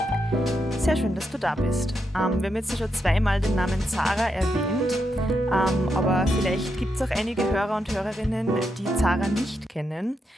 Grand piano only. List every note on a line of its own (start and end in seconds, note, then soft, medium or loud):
0.00 0.10 G5 medium
0.12 0.81 G5 medium
0.32 0.80 G3 medium
0.32 0.80 B3 medium
0.32 0.81 C4 medium
0.32 0.81 E4 medium
0.82 1.04 F#3 medium
0.82 1.04 A3 soft
0.82 1.05 C4 soft
0.82 1.05 E4 medium
1.57 1.79 F#3 medium
1.57 1.79 A3 soft
1.57 1.79 B3 soft
1.57 1.80 D4 medium
2.18 2.30 F#3 medium
2.18 2.30 A3 medium
2.18 2.31 B3 medium
2.18 2.31 D4 medium
3.43 3.65 F#3 soft
3.43 3.65 A3 soft
3.43 3.65 B3 soft
3.43 3.65 D4 soft
4.43 4.54 F#4 medium
4.55 4.77 D4 medium
4.80 5.14 B3 medium
5.18 5.23 A3 medium
5.30 5.51 B3 medium
5.51 5.99 F#3 medium
5.51 6.00 A3 medium
5.51 6.00 B3 medium
5.51 5.90 D4 medium
5.92 6.03 D4 medium
6.02 6.58 G#3 medium
6.02 6.59 A3 medium
6.02 6.59 C4 medium
6.02 6.59 E4 medium
6.31 6.99 F#4 medium
7.37 7.49 G3 medium
7.37 7.50 B3 medium
7.37 7.50 D4 medium
7.37 7.50 G4 medium
8.47 8.60 G3 medium
8.47 8.60 B3 medium
8.47 8.60 D4 medium
8.47 8.61 F#4 medium
8.85 9.33 A3 medium
8.85 9.33 C4 medium
8.85 9.34 E4 medium
8.85 9.34 F4 medium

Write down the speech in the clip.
Sehr schön, dass du da bist. Ähm, wir haben jetzt schon zweimal den Namen Zara erwähnt, ähm, aber vielleicht gibt es auch einige Hörer und Hörerinnen, die Zara nicht kennen.